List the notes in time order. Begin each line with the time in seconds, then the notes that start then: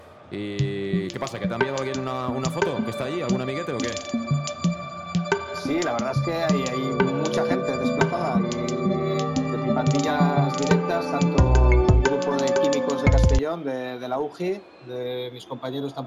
0.59 C#3 D5, closed hi-hat
0.93 F#3
1.10 closed hi-hat
1.27 closed hi-hat
1.44 F#3
1.61 cross-stick
1.78 closed hi-hat
1.94 C4, closed hi-hat
2.28 B3
2.45 E3, closed hi-hat
2.62 cross-stick, closed hi-hat
2.79 A3
3.29 G3, closed hi-hat
3.80 C4, closed hi-hat
3.84 closed hi-hat
3.88 closed hi-hat
3.93 closed hi-hat
3.97 closed hi-hat
4.01 closed hi-hat
4.05 closed hi-hat
4.09 closed hi-hat
4.14 A#3
4.30 D3
4.47 closed hi-hat
4.64 F3, closed hi-hat
5.15 F3, closed hi-hat
5.32 cross-stick, closed hi-hat
5.65 C4
5.82 closed hi-hat
5.99 D3 A3, closed hi-hat
6.16 C#3
6.26 B4
6.45 A3 F#4
6.50 F#3, closed hi-hat
6.60 C#3
6.67 closed hi-hat
7.00 F#3, cross-stick
7.25 closed hi-hat
7.34 E3, closed hi-hat
7.51 C4
7.68 G4
7.84 B3
8.01 E3, cross-stick, closed hi-hat
8.35 D#3 G3
8.52 closed hi-hat
8.69 closed hi-hat
8.85 G3
8.92 A#4
8.96 D4
9.19 closed hi-hat
9.36 C4, closed hi-hat
9.70 F3 A3
9.86 D3, closed hi-hat
9.91 closed hi-hat
9.95 closed hi-hat
9.99 closed hi-hat
10.03 closed hi-hat
10.09 A5
10.20 F3
10.34 D3 E4
10.54 closed hi-hat
10.58 closed hi-hat
10.62 closed hi-hat
10.67 closed hi-hat
10.71 F3 A4, cross-stick, closed hi-hat
11.21 F3, closed hi-hat
11.38 B1 F#3 F#4 A5, kick, closed hi-hat
11.55 cross-stick, closed hi-hat
11.72 B3, claves
11.89 A1, kick, closed hi-hat
12.06 C#5, cross-stick, closed hi-hat
12.22 closed hi-hat
12.39 closed hi-hat
12.48 closed hi-hat
12.56 cross-stick, closed hi-hat
12.65 closed hi-hat
12.73 G3 C5, closed hi-hat
12.90 closed hi-hat
13.07 A1 C4, kick, closed hi-hat, claves
13.12 closed hi-hat
13.18 E4, closed hi-hat
13.24 kick, closed hi-hat
13.29 closed hi-hat
13.35 closed hi-hat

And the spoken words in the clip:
¿Y qué pasa? ¿Que te ha enviado alguien una, una foto que está allí? ¿Algún amiguete o qué? Sí, la verdad es que hay, hay mucha gente desplazada y de mis pandillas directas, tanto un grupo de químicos de Castellón, de, de la UGI, de mis compañeros están